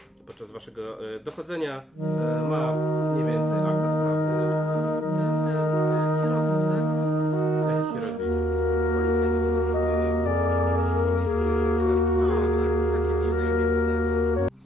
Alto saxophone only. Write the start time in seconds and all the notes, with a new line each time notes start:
1.94 F#3
2.20 A#3
2.48 D#4
2.74 F#4
3.02 D#4
3.26 A#3
3.52 F#3
3.80 A#3
4.02 D#4
4.28 F#4
4.51 D#4
4.75 A#3
5.02 F#3
5.24 A#3
5.48 D#4
5.73 F#4
5.98 D#4
6.24 A#3
6.49 F#3
6.77 A#3
7.05 D#4
7.33 F#4
7.62 D#4
7.91 A#3
8.18 F#4
10.27 G#4
11.29 F#4